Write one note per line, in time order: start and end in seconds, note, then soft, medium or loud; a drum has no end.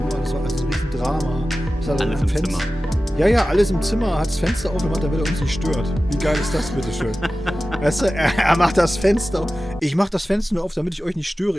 0.00 2.90 E1 medium
0.00 2.92 E3 medium
0.00 1.00 B3 medium
0.00 0.03 D4 medium
0.00 1.03 D4 medium
0.00 2.92 E4 medium
0.00 0.07 G4 medium
0.00 3.56 G4 medium
0.07 1.05 G4 loud
0.11 closed hi-hat soft
0.26 cross-stick soft
0.50 closed hi-hat soft
0.58 closed hi-hat soft
0.73 kick medium
0.73 clap loud
0.81 8.13 D5 medium
1.00 1.84 B3 medium
1.04 1.87 D4 medium
1.04 1.89 G4 medium
1.04 closed hi-hat medium
1.20 closed hi-hat medium
1.52 clap loud
1.52 closed hi-hat medium
1.67 kick medium
1.67 cross-stick soft
1.86 2.88 B3 medium
1.90 2.90 D4 medium
1.90 2.92 G4 loud
1.98 closed hi-hat medium
2.22 kick loud
2.38 closed hi-hat soft
2.45 closed hi-hat medium
2.61 clap loud
2.84 cross-stick soft
2.88 6.65 F1 medium
2.88 6.67 F3 medium
2.88 3.72 A3 medium
2.88 3.74 D4 medium
2.88 kick loud
2.88 closed hi-hat medium
2.96 3.76 G4 medium
3.07 9.79 F4 medium
3.07 closed hi-hat medium
3.31 9.79 A4 medium
3.31 kick loud
3.39 clap loud
3.39 closed hi-hat medium
3.54 cross-stick medium
3.74 4.74 A3 medium
3.74 4.78 D4 medium
3.82 4.80 G4 loud
3.82 closed hi-hat medium
4.01 cross-stick soft
4.24 closed hi-hat medium
4.32 closed hi-hat medium
4.47 kick medium
4.47 clap medium
4.75 5.60 A3 medium
4.79 5.62 D4 medium
4.79 closed hi-hat medium
4.83 5.64 G4 medium
4.95 closed hi-hat medium
5.26 clap loud
5.26 closed hi-hat medium
5.42 kick medium
5.42 cross-stick medium
5.63 6.07 A3 medium
5.63 6.09 D4 medium
5.63 6.10 G4 loud
5.63 closed hi-hat soft
5.73 closed hi-hat medium
5.96 kick loud
6.09 6.63 A3 medium
6.09 6.65 D4 medium
6.09 closed hi-hat medium
6.16 6.67 G4 medium
6.16 closed hi-hat medium
6.36 clap loud
6.44 closed hi-hat soft
6.59 7.47 F3 medium
6.59 cross-stick medium
6.67 9.79 G1 medium
6.67 9.79 G3 medium
6.67 7.49 A3 medium
6.67 closed hi-hat medium
6.71 7.51 B3 medium
6.83 closed hi-hat soft
7.14 closed hi-hat medium
7.30 cross-stick soft
7.49 8.49 F3 medium
7.49 8.53 A3 medium
7.57 8.55 B3 medium
7.57 closed hi-hat soft
7.76 cross-stick soft
8.00 closed hi-hat soft
8.08 closed hi-hat soft
8.35 9.79 B4 medium
8.51 9.35 F3 medium
8.55 9.37 A3 medium
8.55 9.39 B3 medium
8.55 closed hi-hat medium
8.70 closed hi-hat medium
9.02 closed hi-hat medium
9.17 cross-stick soft
9.36 9.79 F3 medium
9.40 9.79 A3 medium
9.44 9.79 B3 medium
9.44 closed hi-hat soft